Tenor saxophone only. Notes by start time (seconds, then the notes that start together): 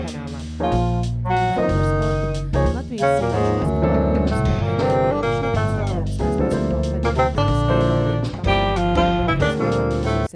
0.63 F4
1.30 F#4
1.63 D#4
3.03 C#4
3.22 A#3
3.35 G#3
3.66 F#3
4.31 A3
4.63 A#3
4.82 C4
5.12 D4
5.23 A#3
5.43 A#3
5.56 A3
7.05 A#3
7.19 C4
7.38 D4
8.47 G4
8.77 F4
8.98 F4
9.28 E4
9.42 D4
9.60 A#3
10.06 A3